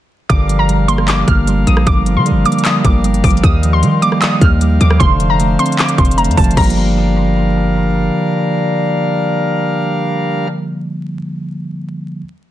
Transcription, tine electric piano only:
0.30 D3
0.49 F3
0.69 G3
0.88 A#3
1.28 A#3
1.47 G3
1.67 F3
1.87 D3
2.06 F3
2.26 G3
2.46 A#3
2.85 A#3
3.04 G3
3.24 F3
3.43 D#3
3.63 F3
3.83 G3
4.03 A#3
4.42 A#3
4.61 G3
4.81 F3
5.00 D3
5.20 F3
5.40 A3
5.59 C4
5.98 C4
6.18 A3
6.38 F3
6.51 D3 F3
6.59 G3
6.63 A#3

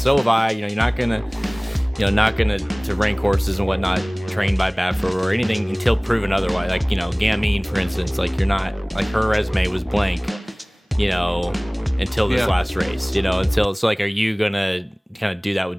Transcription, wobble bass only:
Already playing: B1
0.80 A1
1.32 A1
1.75 C2
2.38 A1
2.59 D2
2.70 C2
3.33 D2
3.85 C2
3.97 F#2
5.23 F#2
5.43 F#2
5.86 A1
6.37 A1
6.81 C2
7.44 A1
7.64 D2
7.75 C2
8.38 G1
8.91 F1
9.02 B1
9.65 B1
9.85 B1
10.91 A1
11.43 A1
11.86 C2
12.49 A1
12.70 D2
12.81 C2
13.44 D2

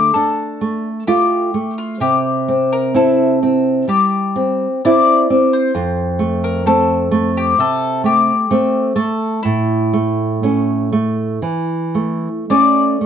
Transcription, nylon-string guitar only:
Already playing: D3 A3
0.16 D4
0.61 A3
1.07 A3 F4
1.54 A3
2.00 C3
2.48 C4
2.94 C4 E4
3.43 C4
3.88 G3
4.36 C4
4.85 C4 E4
5.30 C4
5.75 F2
6.19 A3
6.66 A3 C4
7.11 A3
7.58 C3
8.04 A3
8.51 A3 C4
8.96 A3
9.45 A2
9.93 A3
10.43 A3 C#4
10.92 A3
11.42 E3
11.95 A3
12.50 A3 C#4
13.01 A3

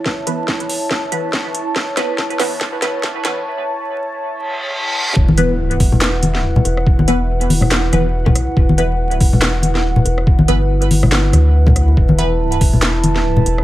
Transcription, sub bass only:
5.16 E1
5.80 E1
6.65 E1
7.93 E1
8.57 E1
9.01 D#1
9.21 E1
9.80 D#1
10.06 E1
10.48 G1
11.33 D2
11.97 E1
12.61 E1
13.46 E1

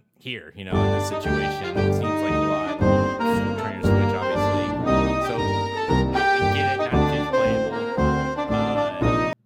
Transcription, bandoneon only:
0.74 D5
1.13 D#5
1.24 G5
1.64 F5
1.76 G5
2.03 D#5
2.68 D5
2.80 C5
3.20 A#4
3.58 A4
3.83 A#4
4.21 C5
4.35 D5
4.86 D#5
5.24 G5
5.38 A#5
5.76 A5
5.89 A#5
6.15 G5
6.79 D#5
6.93 D5
7.32 C5
7.72 A#4
7.98 C5
8.38 D5
8.50 D5
8.77 D5
9.02 D#5

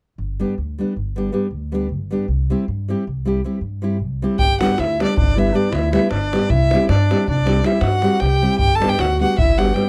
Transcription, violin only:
4.39 G5
4.60 F#5
4.80 E5
5.03 D5
5.18 D5
5.39 E5
5.55 D5
5.74 E5
5.93 E5
6.11 D5
6.51 E5
6.89 D5
7.29 D5
7.66 E5
7.81 F#5
8.21 G5
8.59 G5
8.75 A5
8.89 G5
9.01 F#5
9.21 F#5
9.38 E5
9.58 F#5
9.74 G5

